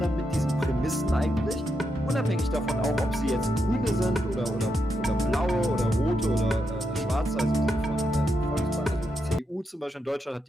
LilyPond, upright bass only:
\new Staff \with { instrumentName = "Upright bass" } { \clef bass \time 4/4 \key a \phrygian \tempo 4 = 102 r8 d,8. d,8 d,8. d,8. d,16 r8 | r8 a,,8. a,,8 a,,8. a,,8. a,,8. | r8 a,,8. a,,8 a,,8. a,,8. a,,8. | r8 d,8. d,8 d,8. d,8. d,8. | }